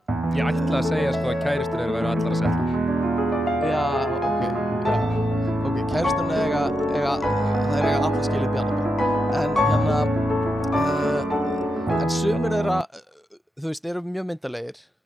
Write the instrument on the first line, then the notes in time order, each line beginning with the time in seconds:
grand piano
0.08 E2
0.24 E3
0.39 A3
0.54 C#4
0.69 E4
0.85 A4
0.98 C#5
1.13 E5
1.28 C#5
1.42 E5
1.57 A4
1.73 E4
1.87 A3
2.02 E3
2.16 A3
2.30 E3
2.45 E2
2.59 B2
2.74 G#3
2.88 D4
3.03 F4
3.18 G#4
3.32 D5
3.47 F5
3.62 D5
3.78 F5
3.92 G#4
4.07 F4
4.22 G#3 G#4 F5 G#5
4.40 B2
4.55 G#3
4.72 B2
4.85 A1 A4 E5 A5
5.02 E2
5.16 A3
5.31 C#4
5.47 E4
5.62 C#4
5.76 A3
5.91 E2
6.04 F#1 C#5 A5 C#6
6.20 F#2
6.36 A3
6.50 D4
6.65 F#4
6.80 A4
6.94 F#4
7.08 D4
7.22 G#1 B4 G#5 B5
7.39 G#2
7.55 B3
7.70 D4
7.81 E4 G#4 E5 G#5
7.99 D4
8.13 B3
8.28 G#2
8.42 B3
8.57 G#2
8.71 D4
8.85 E4
8.99 B3 B4 G#5 B5
9.15 G#2
9.30 B3
9.43 G#2
9.56 A1 C#5 A5 C#6
9.72 E2
9.87 A3
10.02 C#4
10.16 E4
10.30 A4
10.46 E4
10.60 C#4
10.72 F#2 D5 A5 D6
10.89 F#3
11.03 A3
11.17 F#3
11.30 D4 A4 F#5 A5
11.47 A3
11.61 F#3
11.76 A3
11.87 E2 E3 B3 E4 G#4 E5 G#5